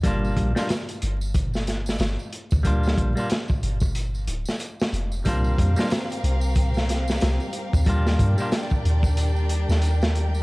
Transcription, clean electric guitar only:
X:1
M:4/4
L:1/16
Q:"Swing 16ths" 1/4=92
K:Gm
V:1 name="Clean electric guitar"
[G,B,DF]3 [G,B,DF] z12 | [G,B,DF]3 [G,B,DF] z12 | [G,B,DF]3 [G,B,DF] z12 | [G,B,DF]3 [G,B,DF] z12 |]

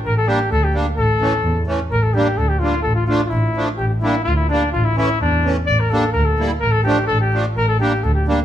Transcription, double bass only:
X:1
M:2/4
L:1/8
Q:1/4=128
K:none
V:1 name="Double bass" clef=bass
A,,, z D,, z | A,,, z E,, z | A,,, z D,, z | A,,, z A,,, z |
A,,, z D,, z | A,,, z E,, z | A,,, z D,, z | A,,, z A,,, z |
A,,, z D,, z |]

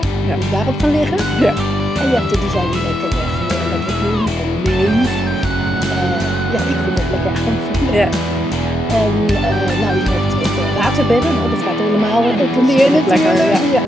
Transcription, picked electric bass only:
X:1
M:6/8
L:1/8
Q:3/8=52
K:Edor
V:1 name="Picked electric bass" clef=bass
G,,, G,,, G,,, G,,, G,,, E,, | E,,,2 E,,, E,, E,,, E,,, | F,,, F,,, F,,, F,,, F,,, E,, | E,,,2 E,,, E,, E,,, ^G,,, |
G,,, G,,, G,,, G,,, G,,, E,, | z6 |]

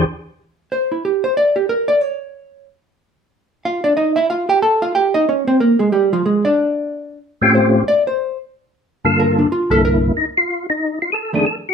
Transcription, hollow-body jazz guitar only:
X:1
M:4/4
L:1/16
Q:"Swing" 1/4=184
K:Fmix
V:1 name="Hollow-body jazz guitar"
z8 c2 =E2 G2 c2 | d2 G2 B2 d2 _d8 | z12 [Ff]2 [Dd]2 | [Ee]2 [=E=e]2 [Ff]2 [Gg]2 [Aa]2 [Ff]2 [Gg]2 [_E_e]2 |
[_D_d]2 [Cc]2 [B,B]2 [_A,_A]2 [G,G]2 [F,F]2 [A,A]2 [=D=d]2- | [Dd]8 z4 ^B4 | d2 c4 z8 z2 | B2 D2 F2 A2 B6- B z |
z8 z2 [F,,E,A,D]2 z4 |]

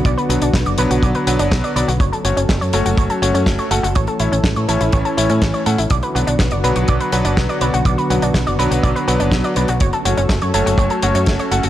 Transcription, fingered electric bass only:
X:1
M:4/4
L:1/16
Q:1/4=123
K:Bm
V:1 name="Fingered electric bass" clef=bass
B,,, z B,,, B,,, B,,, F,,, B,,, B,,, B,,, z B,,, F,,, B,,, z B,,, B,,, | F,,, z F,,, F,,, F,,, F,, F,,, F,,, F,,, z F,,, F,, F,,, z F,,, F,,, | A,,, z A,,, A,,, A,,, A,, A,,, A,,, A,,, z A,,, A,, A,,, z A,, A,,, | B,,, z B,,, B,,, B,,, F,,, B,,, B,,, B,,, z B,,, F,,, B,,, z B,,, B,,, |
B,,, z B,,, B,,, B,,, F,,, B,,, B,,, B,,, z B,,, F,,, B,,, z B,,, B,,, | F,,, z F,,, F,,, F,,, F,, F,,, F,,, F,,, z F,,, F,, F,,, z F,,, F,,, |]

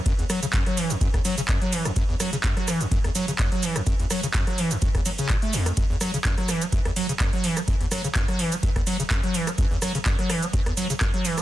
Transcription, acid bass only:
X:1
M:4/4
L:1/16
Q:"Swing 16ths" 1/4=126
K:F#m
V:1 name="Acid bass" clef=bass
F,, E,, F, C, F,, F, E, E,, F,, E,, F, C, F,, F, E, E,, | F,, E,, F, C, F,, F, E, E,, F,, E,, F, C, F,, F, E, E,, | F,, E,, F, C, F,, F, E, E,, F,, E,, F, C, A,, A, E,, F,, | F,, E,, F, C, F,, F, E, F, F,, E,, F, C, F,, F, E, F, |
F,, E,, F, C, F,, F, E, F, F,, E,, F, C, F,, F, E, F, | F,, E,, F, C, F,, F, E, F, F,, E,, F, C, F,, F, E, F, |]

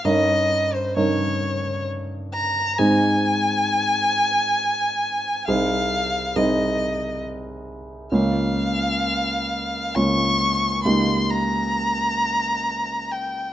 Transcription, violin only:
X:1
M:3/4
L:1/16
Q:1/4=67
K:Ab
V:1 name="Violin"
e3 c d4 z2 b2 | a12 | f4 e4 z4 | f8 d'4 |
c'2 b8 g2 |]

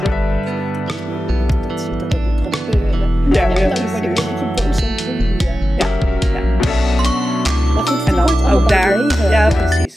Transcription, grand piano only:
X:1
M:4/4
L:1/8
Q:1/4=73
K:Bm
V:1 name="Grand piano"
[G,DABe]8 | [F,FAce]6 [F,CG^Ae]2 | [B,,F,CDAe]6- [B,,F,CDAe] [E,DFGe] |]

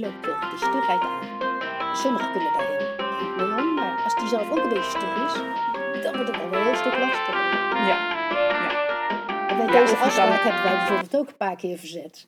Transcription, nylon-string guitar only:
X:1
M:4/4
L:1/8
Q:1/4=152
K:F
V:1 name="Nylon-string guitar"
[F,G,CG]3 [G,CG] z [B,CF]2 [B,CF] | [C,E,B,CE]3 [E,B,CE] z [G,_DG]2 [G,DG] | [F,G,CG]3 [G,CG] z [B,CF]2 [B,CF] | [C,E,B,CE]3 [E,B,CE] z [G,_DG]2 [G,DG] |
[F,G,CG]3 [G,CG] z [G,CG]2 [G,CG] | [F,A,DF]3 [A,DF] z [DF]2 [A,DF] | [D,G,=B,G]3 [G,B,G] z [G,B,G]2 [G,B,G] |]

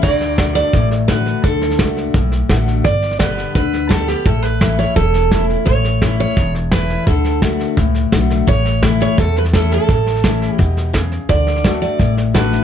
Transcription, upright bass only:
X:1
M:4/4
L:1/8
Q:1/4=171
K:D
V:1 name="Upright bass" clef=bass
D,,4 A,,,4 | D,,2 C,,2 B,,,2 A,,,2 | G,,,4 D,,4 | A,,,4 E,,,4 |
A,,,4 E,,,4 | D,,4 C,,2 B,,,2 | A,,,4 E,,4 | A,,,4 E,,4 |
D,,4 A,,,4 |]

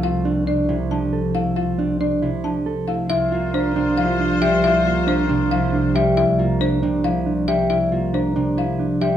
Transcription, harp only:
X:1
M:7/8
L:1/8
Q:1/4=137
K:Cmix
V:1 name="Harp" clef=bass
[C,F,A,C] C2 C, F,2 A,- | A, C2 C, F,2 A, | z B,2 C, F,2 G,- | G, B,2 C, F,2 G,- |
G, B,2 C, F,2 G,- | G, B,2 C, F,2 G, |]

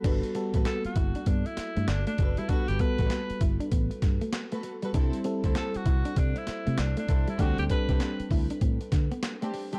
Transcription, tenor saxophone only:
X:1
M:4/4
L:1/16
Q:"Swing 16ths" 1/4=98
K:G
V:1 name="Tenor saxophone"
z4 A F3 D E3 D D2 E | F G B4 z8 z2 | z4 A F3 D E3 D D2 E | F G B4 z8 z2 |]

